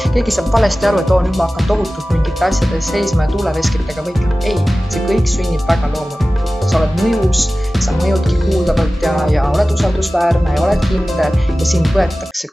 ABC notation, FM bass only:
X:1
M:4/4
L:1/16
Q:"Swing 16ths" 1/4=117
K:Ddor
V:1 name="FM bass" clef=bass
C,,3 G,,,3 C,,3 C,,3 z C,, z2 | C,,3 G,,,3 C,,3 C,,3 z C,, z2 | G,,,3 G,,3 G,,,3 G,,,3 z G,,, z2 | G,,,3 G,,3 G,,,3 G,,,3 z D,,3 |
D,,3 D,,,3 D,,3 D,,3 z D,, z2 | D,,3 D,,,3 D,,3 D,,3 z D,, z2 |]